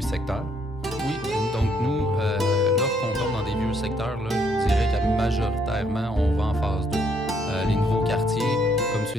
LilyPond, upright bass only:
\new Staff \with { instrumentName = "Upright bass" } { \clef bass \time 4/4 \key c \major \tempo 4 = 79 c,2 g,8 g,4. | c,2 c,8 c,4. | d,2 a,,8 a,,4. | }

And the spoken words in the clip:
secteurs. Oui, donc nous, euh, lorsqu'on tombe dans des vieux secteurs, là, je vous dirais qu'à majoritairement, on va en phase 2. Euh, les nouveaux quartiers, comme tu